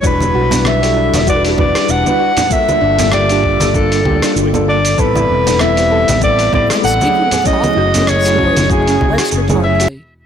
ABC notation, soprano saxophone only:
X:1
M:4/4
L:1/8
Q:"Swing 16ths" 1/4=97
K:Em
V:1 name="Soprano saxophone"
B2 e2 d d f2 | e2 d2 A2 z d | B2 e2 d d f2 | ^d2 ^c2 ^G2 z e |]